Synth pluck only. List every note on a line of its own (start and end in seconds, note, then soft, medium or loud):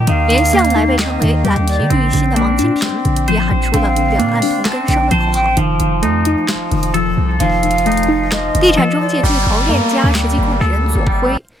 0.00 0.76 G3 medium
0.08 0.30 D#3 medium
0.31 1.20 D#3 medium
0.53 1.68 A#3 medium
0.75 1.90 D#4 loud
1.21 1.90 D#3 medium
1.44 1.90 G3 medium
1.90 2.12 D3 medium
2.14 3.04 D3 medium
2.36 3.51 A#3 medium
2.59 3.74 D4 loud
3.05 3.72 D3 medium
3.29 4.43 F3 medium
3.73 3.95 D3 medium
3.96 4.88 D3 medium
4.19 5.34 A#3 medium
4.43 5.57 D4 loud
4.89 5.57 D3 medium
5.11 5.57 F3 medium
5.57 5.79 D#3 medium
5.80 6.70 D#3 medium
6.02 7.17 A3 medium
6.26 7.40 D#4 loud
6.71 7.40 D#3 medium
6.94 8.09 F3 medium
7.41 7.62 D#3 medium
7.63 8.54 D#3 medium
7.86 9.00 A3 medium
8.08 9.23 D#4 loud
8.55 9.23 D#3 medium
8.78 9.23 F3 medium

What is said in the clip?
连向来被称为“蓝皮绿心”的王金平也喊出了“两岸同根生”的口号。地产中介巨头链家实际控制人左晖